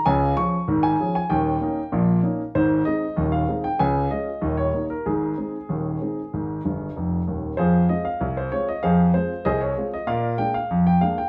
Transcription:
<<
  \new Staff \with { instrumentName = "Grand piano" } { \time 2/4 \key aes \major \tempo 4 = 96 aes''8 des'''8. aes''8 aes''16 | g''4. r8 | c''8 ees''8. f''8 g''16 | aes''8 ees''8. des''8 bes'16 |
aes'2~ | aes'4. r8 | <f' aes' c''>8 ees''16 f''8 c''16 des''16 ees''16 | <aes' c'' f''>8 c''8 <aes' c'' ees''>16 des''8 ees''16 |
<bes' d'' f''>8 g''16 f''8 g''16 f''16 g''16 | }
  \new Staff \with { instrumentName = "Grand piano" } { \clef bass \time 2/4 \key aes \major <des, des>8 <f des' aes'>8 <aes,, aes,>8 <f des' aes'>8 | <ees,, ees,>8 <bes des' ees'>8 <bes,, bes,>8 <bes des' ees'>8 | <aes,, aes,>8 <aes c' ees'>8 <ees,, ees,>8 <aes c' ees'>8 | <des, des>8 <aes des' f'>8 <ees,, ees,>8 <g bes ees'>8 |
<aes,, aes,>8 <aes c' ees'>8 <ees,, ees,>8 <aes c' ees'>8 | <aes,, aes,>8 <g,, g,>8 <f,, f,>8 <ees,, ees,>8 | f,8 <aes c' f'>8 c,8 <aes c' f'>8 | f,8 <aes c' f'>8 c,8 <aes c' f'>8 |
bes,8 <aes bes d'>8 f,8 <aes bes d'>8 | }
>>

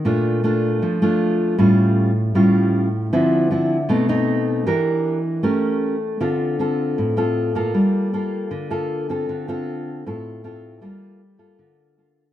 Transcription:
\new Staff \with { instrumentName = "Nylon-string guitar" } { \time 4/4 \key d \minor \tempo 4 = 156 << { <a d' f'>4 <a d' f'>4. <a d' f'>4. | <g cis' eis'>4. r8 <g cis' eis'>4. r8 | <f c' e'>4 <f c' e'>8 r8 <a c' dis'>8 <a c' dis'>4. | <d' g' bes'>4. r8 <cis' g' bes'>4. r8 |
<c' f' a'>4 <c' f' a'>4. <c' f' a'>4 <bes f' a'>8~ | <bes f' a'>4 <bes f' a'>4. <bes f' a'>4 <c' f' a'>8~ | <c' f' a'>8 <c' f' a'>4. <c' f' a'>4 <c' f' a'>4 | <bes f' a'>4 r8 <bes f' a'>4. <bes f' a'>8 r8 | } \\ { bes,2 f2 | a,2 a,2 | d2 b,2 | e2 a2 |
d2 a,2 | g2 d2 | d2 a,2 | g2 d2 | } >> }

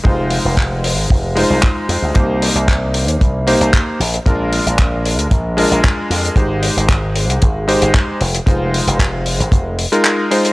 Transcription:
<<
  \new Staff \with { instrumentName = "Electric grand piano" } { \time 4/4 \key f \dorian \tempo 4 = 114 <aes ees' f' c''>2~ <aes ees' f' c''>8 <aes ees' f' c''>4. | <bes ees' g' c''>2~ <bes ees' g' c''>8 <bes ees' g' c''>4 r8 | <aes d' f' bes'>2~ <aes d' f' bes'>8 <aes d' f' bes'>4. | <aes ees' g' c''>2~ <aes ees' g' c''>8 <aes ees' g' c''>4 r8 |
<aes ees' f' c''>2~ <aes ees' f' c''>8 r16 <aes ees' f' bes'>8. <aes ees' f' c''>8 | }
  \new Staff \with { instrumentName = "Slap bass" } { \clef bass \time 4/4 \key f \dorian f,,8 r16 f,,4 aes,,16 f,,8 r16 c,16 r8 f,16 d,16 | c,8 r16 c,4 ees,16 c,8 r16 c,16 r8 bes,,16 r16 | bes,,8 r16 bes,,4 d,16 bes,,8 r16 bes,,16 r8 f,16 r16 | aes,,8 r16 aes,,4 c,16 aes,,8 r16 aes,,16 r8 f,,16 r16 |
f,,8 r16 f,,4 aes,,16 f,,8 r4. | }
  \new DrumStaff \with { instrumentName = "Drums" } \drummode { \time 4/4 bd8 hho8 <hc bd>8 hho8 bd8 hho8 <hc bd>8 hho8 | <hh bd>8 hho16 hh16 <hc hh bd>8 hho16 hh16 <hh bd>8 hho16 hh16 <hc hh bd>8 hho16 hh16 | <hh bd>8 hho16 hh16 <hc hh bd>8 hho16 hh16 <hh bd>8 hho16 hh16 <hc hh bd>8 hho16 hh16 | <hh bd>8 hho16 hh16 <hc hh bd>8 hho16 hh16 <hh bd>8 hho16 hh16 <hc hh bd>8 hho16 hh16 |
<hh bd>8 hho16 hh16 <hc hh bd>8 hho16 hh16 <hh bd>8 hho16 hh16 <hc hh>8 hho16 hh16 | }
>>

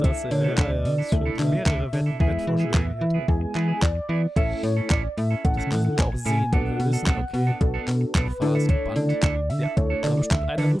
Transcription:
<<
  \new Staff \with { instrumentName = "Soft synth lead" } { \time 4/4 \key d \lydian \tempo 4 = 111 e''8 cis''8 d''4 e''8 e''4. | e''2 gis''4 d''4 | e''8 cis''8 d''8 e''8 fis''4 gis''4 | fis''4 fis''4. r8 b'4 |
cis''8 d''4 e''8 cis''8 d''8 e''8 b'8 | }
  \new Staff \with { instrumentName = "Clean electric guitar" } { \time 4/4 \key d \lydian <d' e' a'>8 r16 <d' e' a'>16 <d' e' a'>16 r8 <d' e' a'>16 r16 <d' e' a'>16 r8 <d' e' a'>16 r8 <d' e' a'>16 | <b e' gis'>8 r16 <b e' gis'>16 <b e' gis'>16 r8 <b e' gis'>16 r8 <b e' gis'>16 <b e' gis'>16 r8 <b e' gis'>16 r16 | <cis' e' a'>8 r16 <cis' e' a'>16 <cis' e' a'>16 r8 <cis' e' a'>16 r16 <cis' e' a'>16 r4 <cis' e' a'>16 r16 | <b d' a'>8 r16 <b d' a'>16 <b d' a'>16 r8 <b d' a'>16 r16 <b d' a'>16 r8 <b d' a'>16 r8 <d' e' a'>16 |
<d' e' a'>8 r16 <d' e' a'>16 <d' e' a'>16 r8 <d' e' a'>16 r16 <d' e' a'>16 r4 <d' e' a'>16 r16 | }
  \new Staff \with { instrumentName = "Analog polysynth" } { \time 4/4 \key d \lydian <a d' e' a'>4 r4 <a d' e' a'>4 r4 | <gis b e' gis'>4 r4 <gis b e' gis'>4 r4 | <a cis' e' a'>4 r4 <a cis' e' a'>4 r4 | <b d' fis' a'>4 r4 <b d' fis' a'>4 r8 <a d' e' a'>8~ |
<a d' e' a'>4 r4 <a d' e' a'>4 r4 | }
  \new Staff \with { instrumentName = "FM bass" } { \clef bass \time 4/4 \key d \lydian d8 d8 d,8 d8 d,8 d8 d,8 d8 | e,8 e8 e,8 e8 e,8 e8 e,8 e8 | a,,8 a,8 a,,8 a,8 a,,8 a,8 a,,8 a,8 | b,,8 b,8 b,,8 b,8 b,,8 b,8 b,,8 d8~ |
d8 d8 d,8 d8 d,8 d8 d,8 d8 | }
  \new DrumStaff \with { instrumentName = "Drums" } \drummode { \time 4/4 <hh bd>8 hho8 <hc hh bd>8 hho8 <hh bd>8 <hc hho>8 <hc hh bd>8 hho8 | bd4 <hc bd>4 bd8 hc8 <hc bd>4 | <hh bd>8 hho8 <hc hh bd>8 hho8 <hh bd>8 <hc hho>8 <hc hh bd>8 hho8 | <hh bd>8 hho8 <hc hh bd>8 hho8 <hh bd>8 <hc hho>8 <hc hh bd>8 hho8 |
<hh bd>8 hho8 <hc hh bd>8 hho8 <hh bd>8 <hc hho>8 <hc hh bd>8 hho8 | }
>>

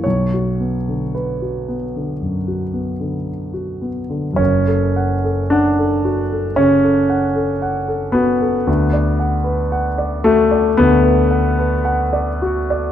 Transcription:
\new Staff \with { instrumentName = "Grand piano" } { \time 4/4 \key b \minor \tempo 4 = 56 << { b,,16 fis'16 b16 d8 fis'16 b16 d16 fis,16 fis'16 b16 d8 fis'16 b16 d16 | \key fis \minor <fis,, fis,>16 a'16 fis''16 a'16 fis''16 a'16 fis'16 a'16 cis16 a'16 fis''16 a'16 fis''16 a'16 fis'16 a'16 | d,16 d''16 fis''16 b'16 fis''16 d''16 fis'16 d''16 d,16 b'16 fis''16 b'16 fis''16 d''16 fis'16 d''16 | } \\ { cis''4 b'2 r4 | cis'4 d'4 cis'4. b8~ | b4. a8 b2 | } >> }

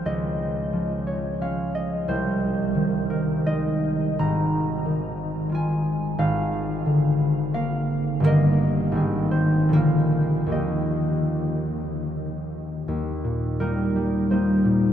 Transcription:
<<
  \new Staff \with { instrumentName = "Harp" } { \time 3/4 \key aes \major \tempo 4 = 87 ees''4. des''8 f''8 ees''8 | c''4. bes'8 ees''4 | \key ees \major bes''2 aes''4 | f''2 f''4 |
ees''4. c''8 f''4 | ees''2.~ | ees''4 <ees' bes'>4 <ees' c''>4 | }
  \new Staff \with { instrumentName = "Harp" } { \clef bass \time 3/4 \key aes \major <des, f aes>4 f4 <aes des'>4 | c,4 ees4 <aes ees'>4 | \key ees \major aes,,4 ees4 <aes f'>4 | aes,,4 d4 <bes bes'>4 |
<g,, ees bes bes'>4 <aes,, ees c' aes'>4 <bes,, d bes f'>4 | <ees, ees bes g'>2. | ees,8 bes,8 <g bes>8 g8 <g bes>8 bes,8 | }
>>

